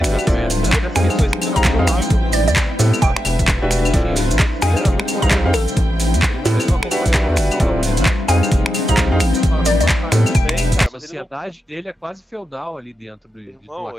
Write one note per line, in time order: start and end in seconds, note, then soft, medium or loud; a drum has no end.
0.00 0.26 G3 medium
0.00 0.26 B3 medium
0.00 0.26 D4 loud
0.00 0.26 D4 medium
0.00 0.26 F#4 medium
0.00 0.26 G4 medium
0.00 0.26 B4 medium
0.00 0.26 E5 loud
0.00 0.26 F#5 medium
0.04 0.17 G1 medium
0.04 finger snap medium
0.04 open hi-hat loud
0.04 maracas loud
0.19 closed hi-hat soft
0.19 claves medium
0.19 maracas medium
0.27 0.66 D1 loud
0.27 0.95 A3 medium
0.27 0.44 C4 medium
0.27 2.99 C4 medium
0.27 0.95 E4 medium
0.27 0.44 E4 medium
0.27 0.44 F4 medium
0.27 0.95 F4 medium
0.27 0.44 A4 medium
0.27 0.44 D5 loud
0.27 kick loud
0.27 closed hi-hat medium
0.27 maracas soft
0.50 open hi-hat loud
0.50 maracas loud
0.64 0.72 A1 medium
0.64 closed hi-hat medium
0.64 maracas medium
0.73 kick loud
0.73 clap loud
0.73 maracas soft
0.96 1.09 F2 loud
0.96 1.87 G#3 medium
0.96 1.53 D#4 medium
0.96 1.87 D#4 medium
0.96 1.53 G4 medium
0.96 1.53 G#4 medium
0.96 1.53 C5 medium
0.96 1.53 F5 medium
0.96 3.00 G5 medium
0.96 1.15 G#5 medium
0.96 finger snap medium
0.96 open hi-hat loud
0.96 maracas loud
1.10 claves medium
1.10 maracas medium
1.19 1.31 F1 loud
1.19 kick loud
1.19 closed hi-hat medium
1.19 maracas soft
1.33 finger snap medium
1.38 3.02 G5 medium
1.38 open hi-hat loud
1.38 claves medium
1.42 maracas loud
1.56 1.78 C2 medium
1.56 1.76 D#4 medium
1.56 1.76 G4 medium
1.56 1.76 G#4 medium
1.56 1.76 C5 medium
1.56 1.76 F5 medium
1.56 1.86 A#5 medium
1.56 kick medium
1.56 closed hi-hat medium
1.56 maracas medium
1.64 kick loud
1.64 clap loud
1.64 closed hi-hat medium
1.64 maracas soft
1.79 1.89 F2 medium
1.79 1.86 D#4 medium
1.79 1.86 G4 medium
1.79 1.86 G#4 medium
1.79 1.86 C5 medium
1.79 1.86 F5 loud
1.87 2.00 A1 medium
1.87 3.92 B3 medium
1.87 3.01 E4 medium
1.87 finger snap medium
1.87 open hi-hat loud
1.87 claves medium
1.87 maracas loud
2.02 closed hi-hat soft
2.02 maracas medium
2.10 2.49 A1 loud
2.10 kick loud
2.10 closed hi-hat medium
2.10 maracas soft
2.33 2.42 D5 medium
2.33 open hi-hat loud
2.33 maracas medium
2.48 2.55 E2 medium
2.48 2.53 D5 medium
2.48 closed hi-hat medium
2.48 maracas medium
2.56 kick loud
2.56 clap loud
2.56 maracas soft
2.79 2.92 A2 loud
2.79 2.96 G3 medium
2.79 2.96 B3 medium
2.79 2.96 C4 medium
2.79 2.96 E4 medium
2.79 2.96 A4 medium
2.79 open hi-hat loud
2.79 maracas loud
2.94 claves medium
2.94 maracas medium
3.02 3.15 E1 loud
3.02 3.93 G3 medium
3.02 3.93 D4 medium
3.02 3.93 E5 medium
3.02 3.67 G5 medium
3.02 kick loud
3.02 closed hi-hat medium
3.02 maracas soft
3.16 finger snap medium
3.25 3.38 E1 loud
3.25 open hi-hat loud
3.25 claves medium
3.25 maracas medium
3.39 3.59 E1 medium
3.39 kick medium
3.39 closed hi-hat medium
3.39 maracas soft
3.48 kick loud
3.48 clap loud
3.48 closed hi-hat medium
3.48 maracas soft
3.62 3.92 E1 medium
3.62 3.93 D4 loud
3.62 3.93 F#4 medium
3.62 3.93 G4 medium
3.62 3.93 B4 medium
3.62 3.93 E5 loud
3.71 finger snap soft
3.71 open hi-hat loud
3.71 maracas medium
3.85 closed hi-hat soft
3.85 claves medium
3.85 maracas medium
3.93 4.32 D1 loud
3.93 4.62 A3 medium
3.93 4.10 C4 medium
3.93 6.66 C4 medium
3.93 4.10 E4 medium
3.93 4.62 E4 medium
3.93 4.10 F4 medium
3.93 4.62 F4 medium
3.93 4.10 A4 medium
3.93 4.10 D5 loud
3.93 kick loud
3.93 closed hi-hat medium
3.93 maracas soft
4.16 open hi-hat loud
4.16 maracas loud
4.31 4.38 A1 medium
4.31 closed hi-hat medium
4.31 maracas medium
4.39 kick loud
4.39 clap loud
4.39 maracas soft
4.62 4.75 F2 loud
4.62 5.53 G#3 medium
4.62 5.19 D#4 medium
4.62 5.53 D#4 medium
4.62 5.19 G4 medium
4.62 5.19 G#4 medium
4.62 5.19 C5 medium
4.62 5.19 F5 medium
4.62 6.66 G5 loud
4.62 4.81 G#5 loud
4.62 finger snap soft
4.62 open hi-hat loud
4.62 maracas medium
4.77 claves medium
4.77 maracas medium
4.85 4.98 F1 loud
4.85 kick loud
4.85 closed hi-hat medium
4.85 maracas soft
5.00 finger snap medium
5.04 6.68 G5 medium
5.04 open hi-hat loud
5.04 claves medium
5.04 maracas loud
5.22 5.45 C2 medium
5.22 5.42 D#4 medium
5.22 5.42 G4 medium
5.22 5.42 G#4 medium
5.22 5.42 C5 medium
5.22 5.42 F5 medium
5.22 5.52 A#5 medium
5.22 kick medium
5.22 closed hi-hat medium
5.22 maracas medium
5.31 kick loud
5.31 clap loud
5.31 closed hi-hat medium
5.31 maracas soft
5.45 5.55 F2 medium
5.45 5.53 D#4 medium
5.45 5.53 G4 medium
5.45 5.53 G#4 medium
5.45 5.53 C5 medium
5.45 5.53 F5 loud
5.54 5.66 A1 medium
5.54 7.58 B3 medium
5.54 6.67 E4 medium
5.54 5.73 A4 medium
5.54 finger snap medium
5.54 open hi-hat loud
5.54 claves medium
5.54 maracas loud
5.68 closed hi-hat soft
5.68 maracas medium
5.77 6.15 A1 loud
5.77 kick loud
5.77 closed hi-hat medium
5.77 maracas soft
6.00 open hi-hat loud
6.00 maracas medium
6.14 6.21 E2 medium
6.14 closed hi-hat medium
6.14 maracas soft
6.22 kick loud
6.22 clap loud
6.22 maracas soft
6.45 6.58 A2 loud
6.45 6.62 G3 medium
6.45 6.62 B3 medium
6.45 6.62 C4 medium
6.45 6.62 E4 medium
6.45 6.74 E4 medium
6.45 6.62 A4 medium
6.45 open hi-hat loud
6.45 maracas medium
6.60 claves medium
6.60 maracas medium
6.68 6.81 E1 loud
6.68 7.59 G3 medium
6.68 7.59 D4 medium
6.68 7.59 F#5 medium
6.68 kick loud
6.68 closed hi-hat medium
6.68 maracas soft
6.83 finger snap medium
6.91 7.03 D4 medium
6.91 7.03 F#4 medium
6.91 7.03 G4 medium
6.91 7.03 B4 medium
6.91 7.03 E5 medium
6.91 open hi-hat loud
6.91 claves medium
6.91 maracas medium
7.06 7.28 B1 medium
7.06 kick medium
7.06 closed hi-hat medium
7.06 maracas medium
7.14 7.59 D4 loud
7.14 7.59 F#4 medium
7.14 7.59 G4 medium
7.14 7.59 B4 medium
7.14 7.59 E5 loud
7.14 kick loud
7.14 clap loud
7.14 closed hi-hat medium
7.14 maracas soft
7.28 7.38 E2 medium
7.37 7.50 G1 medium
7.37 finger snap soft
7.37 open hi-hat loud
7.37 maracas medium
7.51 closed hi-hat soft
7.51 claves medium
7.51 maracas soft
7.60 7.98 D1 loud
7.60 8.28 A3 medium
7.60 7.77 C4 medium
7.60 8.27 C4 medium
7.60 7.77 E4 medium
7.60 8.28 E4 medium
7.60 7.77 F4 medium
7.60 8.28 F4 medium
7.60 7.77 A4 medium
7.60 7.77 D5 loud
7.60 kick loud
7.60 closed hi-hat medium
7.60 maracas soft
7.83 open hi-hat loud
7.83 maracas medium
7.97 8.05 A1 medium
7.97 closed hi-hat medium
7.97 maracas medium
8.06 kick loud
8.06 clap loud
8.06 maracas soft
8.28 8.41 F2 loud
8.28 9.19 G#3 medium
8.28 10.33 C4 medium
8.28 8.85 D#4 medium
8.28 9.19 D#4 medium
8.28 8.85 G4 medium
8.28 8.85 G#4 medium
8.28 8.85 C5 medium
8.28 8.85 F5 medium
8.28 10.33 G5 medium
8.28 8.48 G#5 loud
8.28 open hi-hat loud
8.28 maracas medium
8.43 claves medium
8.43 maracas soft
8.52 8.64 F1 loud
8.52 kick loud
8.52 closed hi-hat medium
8.52 maracas soft
8.66 finger snap medium
8.71 10.35 G5 medium
8.71 open hi-hat loud
8.71 claves medium
8.71 maracas medium
8.88 9.11 C2 medium
8.88 9.08 D#4 medium
8.88 9.08 G4 medium
8.88 9.08 G#4 medium
8.88 9.08 C5 medium
8.88 9.08 F5 medium
8.88 9.19 A#5 medium
8.88 kick medium
8.88 closed hi-hat medium
8.88 maracas soft
8.97 kick loud
8.97 clap loud
8.97 closed hi-hat medium
8.97 maracas soft
9.12 9.22 F2 medium
9.12 9.19 D#4 medium
9.12 9.19 G4 medium
9.12 9.19 G#4 medium
9.12 9.19 C5 medium
9.12 9.19 F5 loud
9.20 9.33 A1 medium
9.20 10.34 B3 medium
9.20 10.34 E4 medium
9.20 finger snap medium
9.20 open hi-hat loud
9.20 claves medium
9.20 maracas medium
9.34 closed hi-hat soft
9.34 maracas medium
9.43 9.82 A1 loud
9.43 kick loud
9.43 closed hi-hat medium
9.43 maracas soft
9.66 9.75 D5 medium
9.66 open hi-hat loud
9.66 maracas medium
9.80 9.88 E2 medium
9.80 9.86 D5 medium
9.80 closed hi-hat medium
9.80 maracas soft
9.89 kick loud
9.89 clap loud
9.89 maracas soft
10.12 10.25 A2 loud
10.12 10.29 G3 medium
10.12 10.29 B3 medium
10.12 10.29 C4 medium
10.12 10.29 E4 medium
10.12 10.29 A4 medium
10.12 finger snap medium
10.12 open hi-hat loud
10.12 maracas medium
10.26 claves medium
10.26 maracas medium
10.35 10.74 E1 loud
10.35 10.86 G3 medium
10.35 10.86 B3 medium
10.35 10.86 D4 medium
10.35 10.86 E5 medium
10.35 10.86 G5 medium
10.35 kick loud
10.35 closed hi-hat medium
10.35 maracas soft
10.49 finger snap medium
10.49 closed hi-hat soft
10.57 open hi-hat loud
10.57 claves medium
10.57 maracas medium
10.72 10.86 A1 medium
10.72 kick medium
10.72 closed hi-hat medium
10.72 maracas medium
10.81 kick loud
10.81 clap loud
10.81 closed hi-hat medium
10.81 maracas soft